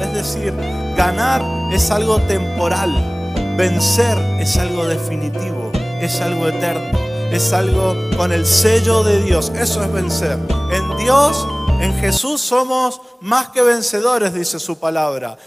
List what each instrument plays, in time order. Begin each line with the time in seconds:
Already playing: upright bass D2, tonewheel organ A3 B3 D4 G4, saxophone section B3 D5, lead electric guitar G5
0.17 upright piano E4 F4 A4 B4, ride
0.57 upright piano E4 F4 A4 B4, ride
0.62 lead electric guitar G5
0.96 upright bass E2, upright piano D4 F4 A4 B4, snare, ride
1.03 lead electric guitar F5
1.35 upright piano A3 E4 F4 B4, ride
1.41 lead electric guitar A#5
1.76 upright piano E4 F4 A4 B4, kick, ride
1.80 lead electric guitar G5
2.15 upright bass F2, upright piano D4 F4 A4 B4, kick, ride
2.19 lead electric guitar F5
2.56 upright piano A3 E4 F4 B4, ride
2.60 lead electric guitar A#5
2.95 upright piano E4 F4 A4 B4, kick, ride
2.99 lead electric guitar G5
3.35 upright bass G2, upright piano D4 F4 A4 B4, lead electric guitar F5, snare, ride
3.76 upright piano A3 E4 F4 B4, lead electric guitar A#5, ride
4.15 upright piano E4 G4 A4 B4, lead electric guitar F#5, ride
4.53 upright bass A2, tonewheel organ E3 F#3 D4, saxophone section D4 F#4, upright piano E4 F#4 B4 C5, kick, ride
4.94 upright piano E4 F#4 B4 C5, ride
5.33 upright piano E4 F#4 B4 C5, ride
5.73 upright bass B2, upright piano D4 F#4 B4 C5, lead electric guitar F5, snare, ride
6.13 upright piano D4 F#4 B4 C5, ride
6.52 upright piano D4 F#4 B4 C5, ride
6.92 upright bass A2, upright piano E4 F#4 C5 B5, lead electric guitar C5, kick, ride
7.32 upright piano E4 F#4 C5 D5, lead electric guitar A#4, ride
7.71 upright piano E4 F#4 B4 C5, lead electric guitar A4, kick, ride
8.11 upright bass F#2, upright piano E4 F#4 B4 C5, snare, ride
8.51 upright piano E4 F#4 B4 D5, ride
8.91 upright piano E4 F#4 B4 D5, ride
9.29 upright bass E2, upright piano A#3 E4 A4 D5, tonewheel organ A#3 C4 D4 E4, saxophone section A#3 D4 G4, kick, ride
9.70 tonewheel organ G3 A#3 D4 E4, upright piano A#3 E4 A4 D5, ride
10.09 upright piano E4 A4 A#4 D5, ride
10.49 upright bass D2, upright piano E4 A4 A#4 E5, snare, ride
10.53 lead electric guitar D6
10.72 lead electric guitar C#6
10.89 upright piano E4 A4 A#4 D5, lead electric guitar C6, ride
11.11 lead electric guitar D6
11.28 upright piano E4 A4 A#4 D5, lead electric guitar C#6, ride
11.50 lead electric guitar C6
11.67 upright bass C2, upright piano E4 A4 A#4 D5, saxophone section C5, lead electric guitar A#5, kick, ride
11.90 lead electric guitar G5
12.07 upright piano E4 G4 A#4 D5, lead electric guitar A#5, ride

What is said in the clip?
Es decir, ganar es algo temporal, vencer es algo definitivo, es algo eterno, es algo con el sello de Dios. Eso es vencer. En Dios en Jesús somos más que vencedores, dice su palabra.